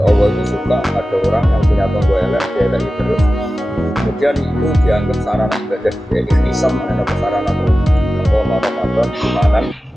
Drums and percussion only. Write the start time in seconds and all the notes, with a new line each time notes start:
0.07 kick, closed hi-hat, crash
0.47 closed hi-hat
0.85 clap, closed hi-hat
1.24 closed hi-hat
1.44 kick
1.63 kick, closed hi-hat
2.02 kick, closed hi-hat
2.41 clap, closed hi-hat
2.80 closed hi-hat
3.19 kick, closed hi-hat
3.58 closed hi-hat
3.97 clap, closed hi-hat
4.36 closed hi-hat
4.75 kick, closed hi-hat
5.13 closed hi-hat
5.53 clap, closed hi-hat
5.91 closed hi-hat
6.30 kick, closed hi-hat
6.69 closed hi-hat
7.08 clap, closed hi-hat
7.47 closed hi-hat
7.67 kick
7.86 kick, closed hi-hat
8.25 kick, closed hi-hat
8.64 clap, closed hi-hat
9.03 closed hi-hat
9.42 kick, closed hi-hat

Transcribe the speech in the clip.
Allah itu suka ada orang yang punya tonggo elek, dia elek terus Kemudian itu dianggap sarana ibadah dia. Ikhtisam mana apa sarana apa? Apa Ramadan imanan